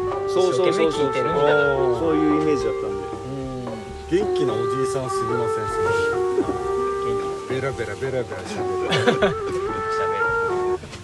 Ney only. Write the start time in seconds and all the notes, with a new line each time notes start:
Already playing: F#4
0.11 G4
0.93 A4
1.47 A#4 C5
1.77 F#4
1.95 A4
2.04 G4
4.22 F#4
4.48 G4
5.04 G4
5.32 A4 A#4
5.86 A#4
6.14 F#4
6.41 G4
8.59 F#4
8.86 G4 G#4
9.32 A4
9.41 G4
9.50 F#4
9.60 G4
9.67 A4
10.20 A#4
10.49 F#4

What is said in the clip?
うそう一生懸命そうそう。そう聞いてるみたいな。そそういうイメージだったんで。うん。元気なおじいさんすぎません？そういうなんか。元気なベラベラベラベラ喋る。独しゃべる